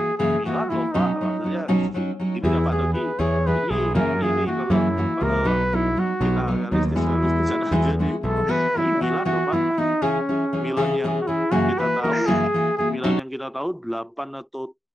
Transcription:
Already playing: nylon-string guitar A#3 E4 F#4, trumpet G#4
0.18 nylon-string guitar F#2 C#3 E3 A#3 E4 F#4, trumpet G#4
0.46 nylon-string guitar E3 A#3 E4 F#4, trumpet F#4
0.69 nylon-string guitar E3 A#3 E4 F#4, trumpet E4
0.92 nylon-string guitar B2 F#3 C#4 D#4 F#4, trumpet D#4
1.21 nylon-string guitar F#3 C#4 D#4 F#4
1.44 nylon-string guitar F#3 C#4 D#4 F#4
1.68 nylon-string guitar B2 F#3 C#4 D#4 F#4
1.94 nylon-string guitar F#3 C#4 D#4 F#4
2.19 nylon-string guitar F#3 C#4 D#4 F#4
2.43 picked electric bass E2, nylon-string guitar E3 B3 E4 G#4, trumpet E4
2.70 nylon-string guitar E3 B3 E4 G#4, trumpet G#4
2.93 nylon-string guitar E3 B3 E4 G#4, trumpet B4
3.19 picked electric bass E2, nylon-string guitar E3 B3 E4 G#4, trumpet C#5
3.46 nylon-string guitar E3 B3 E4 G#4, trumpet B4
3.70 picked electric bass B1, nylon-string guitar E3 B3 E4 G#4, trumpet G#4
3.95 picked electric bass F#2, nylon-string guitar F#2 C#3 E3 A#3 E4 F#4, trumpet A#4
4.22 nylon-string guitar E3 A#3 E4 F#4, trumpet G#4
4.46 nylon-string guitar E3 A#3 E4 F#4, trumpet F#4
4.70 picked electric bass F#2, nylon-string guitar F#2 C#3 E3 A#3 E4 F#4, trumpet E4
4.97 nylon-string guitar E3 A#3 E4 F#4
5.20 picked electric bass C#2, nylon-string guitar E3 A#3 E4 F#4, trumpet A#4
5.44 picked electric bass B1, nylon-string guitar B2 F#3 B3 D#4 F#4, trumpet B4
5.72 nylon-string guitar F#3 B3 D#4 F#4, trumpet E4
5.96 nylon-string guitar F#3 B3 D#4 F#4, trumpet F#4
6.21 picked electric bass B1, nylon-string guitar B2 F#3 B3 D#4 F#4
6.47 nylon-string guitar F#3 B3 D#4 F#4
6.71 picked electric bass D#2, nylon-string guitar F#3 B3 D#4 F#4, trumpet D#4
6.95 picked electric bass E2, nylon-string guitar E3 G#3 B3 E4 F#4, trumpet E4
7.22 nylon-string guitar G#3 B3 E4 F#4
7.47 nylon-string guitar G#3 B3 E4 F#4
7.71 picked electric bass E2, nylon-string guitar E3 G#3 B3 E4 F#4
7.99 nylon-string guitar G#3 B3 E4 F#4
8.23 picked electric bass B1, nylon-string guitar G#3 B3 E4 F#4, trumpet A4
8.48 nylon-string guitar E3 B3 E4 F#4, trumpet B4
8.75 nylon-string guitar E3 B3 E4 F#4, trumpet E4
9.01 nylon-string guitar E3 B3 E4 F#4, trumpet F#4
9.25 nylon-string guitar E3 B3 E4 F#4, trumpet F#4
9.52 nylon-string guitar E3 B3 E4 F#4, trumpet E4
9.77 nylon-string guitar E3 B3 E4 F#4, trumpet D#4
10.02 nylon-string guitar C#3 E3 C#4 E4 G#4, trumpet C#4
10.29 nylon-string guitar E3 C#4 E4 G#4
10.53 nylon-string guitar E3 C#4 E4 G#4
10.77 nylon-string guitar C#3 E3 C#4 E4 G#4
11.04 nylon-string guitar E3 C#4 E4 G#4
11.21 trumpet F#4
11.27 nylon-string guitar E3 C#4 E4 G#4, trumpet E4
11.51 nylon-string guitar F#2 C#3 E3 A#3 E4 F#4, trumpet F#4
11.78 nylon-string guitar E3 A#3 E4 F#4, trumpet B4
12.02 nylon-string guitar E3 A#3 E4 F#4, trumpet A#4
12.26 nylon-string guitar F#2 C#3 E3 A#3 E4 F#4, trumpet G#4
12.54 nylon-string guitar E3 A#3 E4 F#4
12.77 nylon-string guitar E3 A#3 E4 F#4, trumpet G#4
13.01 nylon-string guitar B2 F#3 C#4 D#4 F#4, trumpet F#4

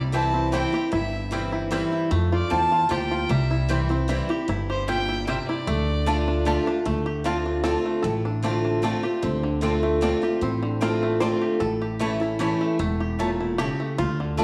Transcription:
Already playing: upright bass C2, steel-string acoustic guitar C3, five-string banjo G3 E4
0.12 steel-string acoustic guitar E3 G3 C4 E4, five-string banjo E3, mandolin C4 E4 C5 G5, fiddle A5
0.34 five-string banjo C4
0.52 steel-string acoustic guitar E3 G3 C4 E4, mandolin C4 E4 C5 G5, five-string banjo E4, fiddle G5
0.72 steel-string acoustic guitar C4 E4, five-string banjo G4
0.92 upright bass G1, steel-string acoustic guitar G2, five-string banjo E4, fiddle E5
1.31 steel-string acoustic guitar E3 G3 C4 E4, five-string banjo G3, mandolin C4 E4 C5 G5
1.52 five-string banjo E4
1.71 steel-string acoustic guitar E3 G3 C4 E4, five-string banjo G3, mandolin C4 E4 C5 G5
1.93 five-string banjo E4
2.11 steel-string acoustic guitar F2, upright bass F2, five-string banjo A3
2.32 five-string banjo F4, fiddle D5
2.50 upright bass E2, steel-string acoustic guitar A2, mandolin C4 F4 C5 A5, fiddle A5
2.72 five-string banjo F4
2.89 upright bass D2, steel-string acoustic guitar A#2, mandolin C4 F4 C5 A5, five-string banjo G4, fiddle G5
3.11 five-string banjo F4
3.29 upright bass C2, steel-string acoustic guitar C3, five-string banjo G3, fiddle E5
3.51 five-string banjo E4
3.69 steel-string acoustic guitar E3 G3 C4 E4, five-string banjo E3, mandolin C4 E4 C5 G5
3.89 five-string banjo C4, steel-string acoustic guitar C4 E4
4.08 steel-string acoustic guitar E3 G3 C4 E4, mandolin C4 E4 C5 G5, five-string banjo E4
4.29 steel-string acoustic guitar C4 E4, five-string banjo G4
4.48 upright bass G1, steel-string acoustic guitar G2, five-string banjo E4
4.69 five-string banjo G4, fiddle C5
4.88 steel-string acoustic guitar A#2, five-string banjo G3, mandolin C4 E4 C5 G5, fiddle G5
5.09 five-string banjo E4
5.27 steel-string acoustic guitar C3, five-string banjo G3, mandolin C4 E4 C5 G5, fiddle E5
5.47 five-string banjo E4, fiddle D5
5.67 upright bass D2, steel-string acoustic guitar D3, five-string banjo A3
6.06 steel-string acoustic guitar D3 A3 D4 F4, five-string banjo D3, mandolin A3 F4 D5 A5
6.28 five-string banjo D4
6.45 steel-string acoustic guitar D3 A3 D4 F4, mandolin A3 F4 D5 A5, five-string banjo G4
6.66 five-string banjo D4, steel-string acoustic guitar D4 F4
6.85 upright bass D2, steel-string acoustic guitar D3, five-string banjo A3
7.06 five-string banjo G4
7.24 steel-string acoustic guitar D3 A3 C4 F4, mandolin C4 F4 D5 A5, five-string banjo F4
7.46 five-string banjo D4
7.64 steel-string acoustic guitar D3 A3 C4 F4, mandolin C4 F4 D5 A5, five-string banjo A4
7.86 five-string banjo A3
8.03 upright bass A1, steel-string acoustic guitar A2, five-string banjo A4
8.25 five-string banjo D4
8.43 steel-string acoustic guitar D3 A3 C4 F4, five-string banjo A3, mandolin C4 F4 D5 A5
8.65 five-string banjo D4
8.82 steel-string acoustic guitar D3 A3 C4 F4, five-string banjo A3, mandolin C4 F4 D5 A5
9.03 steel-string acoustic guitar C4 F4, five-string banjo G4
9.22 upright bass D2, steel-string acoustic guitar D3, five-string banjo C4
9.43 five-string banjo D3
9.61 steel-string acoustic guitar D3 A3 C4 F4, mandolin C4 F4 D5 A5, five-string banjo D4
9.83 five-string banjo A3
10.01 steel-string acoustic guitar D3 A3 C4 F4, mandolin C4 F4 D5 A5, five-string banjo D4
10.22 steel-string acoustic guitar C4 F4, five-string banjo G4
10.41 upright bass A1, steel-string acoustic guitar A2, five-string banjo C4
10.63 five-string banjo D3
10.81 steel-string acoustic guitar D3 A3 C4 F4, mandolin C4 F4 D5 A5, five-string banjo F4
11.03 five-string banjo A3
11.20 steel-string acoustic guitar D3 A3 C4 F4, mandolin C4 F4 D5 A5, five-string banjo C5
11.42 five-string banjo G4
11.60 upright bass A1, steel-string acoustic guitar A2, five-string banjo A4
11.82 five-string banjo G4
11.99 steel-string acoustic guitar E3 A3 C#4 E4, mandolin A3 E4 C#5 A5, five-string banjo A3
12.20 steel-string acoustic guitar C#4 E4, five-string banjo E4
12.39 steel-string acoustic guitar E3 A3 C#4 E4, mandolin A3 E4 C#5 A5, five-string banjo G4
12.61 five-string banjo A3
12.79 upright bass E1, steel-string acoustic guitar E2, five-string banjo A3
13.00 five-string banjo G4
13.19 steel-string acoustic guitar A#2, mandolin A3 E4 C#5 A5, five-string banjo A3
13.40 five-string banjo E4
13.58 steel-string acoustic guitar C#3, mandolin A3 E4 C#5 A5, five-string banjo G4
13.80 five-string banjo A3
13.98 upright bass D2, steel-string acoustic guitar D3, five-string banjo F4
14.20 five-string banjo D3
14.37 steel-string acoustic guitar D3 A3 D4 F4, mandolin A3 F4 D5 A5, five-string banjo D4

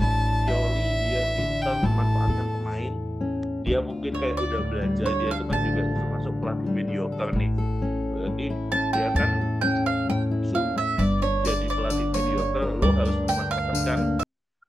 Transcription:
0.00 upright bass A1, steel-string acoustic guitar A2 D4 E4, fiddle A5
0.48 steel-string acoustic guitar E4, fiddle E5
1.38 steel-string acoustic guitar D3
1.62 fiddle G5
1.83 upright bass A1, steel-string acoustic guitar A2 E4 A4, fiddle A5
2.27 upright bass E2, steel-string acoustic guitar A4
3.21 steel-string acoustic guitar C#4
3.66 steel-string acoustic guitar D2, upright bass D2
3.90 steel-string acoustic guitar F4
4.12 steel-string acoustic guitar D3, mandolin C#5
4.37 mandolin D5
4.58 steel-string acoustic guitar A2
4.81 steel-string acoustic guitar G3
5.04 steel-string acoustic guitar D3, mandolin C#5
5.27 steel-string acoustic guitar A4
5.31 mandolin F5
5.50 upright bass A1, steel-string acoustic guitar D2, mandolin A5
5.72 steel-string acoustic guitar F4
5.95 steel-string acoustic guitar D3
6.43 steel-string acoustic guitar A2
6.66 steel-string acoustic guitar G3
6.88 steel-string acoustic guitar D3
7.12 steel-string acoustic guitar A4
7.33 upright bass A1, steel-string acoustic guitar A2
7.58 steel-string acoustic guitar A4
7.82 steel-string acoustic guitar C#4
8.27 steel-string acoustic guitar A2
8.50 steel-string acoustic guitar E4
8.72 steel-string acoustic guitar C#4, mandolin A5
8.93 steel-string acoustic guitar A4, mandolin G5
9.15 upright bass E2, mandolin A5
9.19 steel-string acoustic guitar A2
9.41 steel-string acoustic guitar A4
9.61 steel-string acoustic guitar C#4, mandolin G5
9.86 mandolin F5
10.09 steel-string acoustic guitar A2, mandolin G5
10.31 steel-string acoustic guitar E4
10.54 steel-string acoustic guitar A#2, mandolin F5
10.75 steel-string acoustic guitar A2, mandolin E5
10.98 upright bass G1, steel-string acoustic guitar G2, mandolin D5, tambourine
11.22 steel-string acoustic guitar D4, mandolin C#5, tambourine
11.44 steel-string acoustic guitar D3, mandolin D5, tambourine
11.68 mandolin D5, tambourine
11.90 steel-string acoustic guitar D3, tambourine
12.14 steel-string acoustic guitar A#3, mandolin C#5, tambourine
12.38 steel-string acoustic guitar D3, tambourine
12.62 steel-string acoustic guitar A#4
12.82 upright bass D2, steel-string acoustic guitar G2, mandolin D5
13.05 steel-string acoustic guitar D4, tambourine
13.28 steel-string acoustic guitar D3, mandolin G5, tambourine
13.51 mandolin F5, tambourine
13.73 steel-string acoustic guitar D3, tambourine
13.97 steel-string acoustic guitar A#3, tambourine
14.18 steel-string acoustic guitar D3, mandolin E5, tambourine

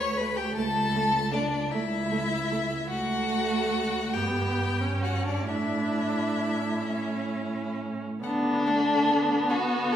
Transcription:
Already playing: cello D2
0.00 violin C#5 C#6
0.17 viola A3, violin B4 B5
0.36 violin G4 G5
0.55 cello C#2, viola A3, violin A4 A5
0.96 viola A3
1.32 viola A3, violin D4 D5
1.72 cello C#2, viola A3, violin E4 E5
2.12 viola A3
2.51 viola A3
2.90 cello D2, viola A3, violin F#4 F#5
4.14 cello G2, viola B3, violin G4 G5
4.80 viola C#4
5.03 violin F#4 F#5
5.24 violin D4 D5
5.47 cello A2, viola D4, violin E4 E5
6.87 viola C#4
8.22 cello D3, viola B3, violin D4 F#5
8.67 viola A3, violin F#5
9.08 viola B3, violin F#5
9.50 cello D3, violin F#4 F#5
9.92 violin A4 F#5

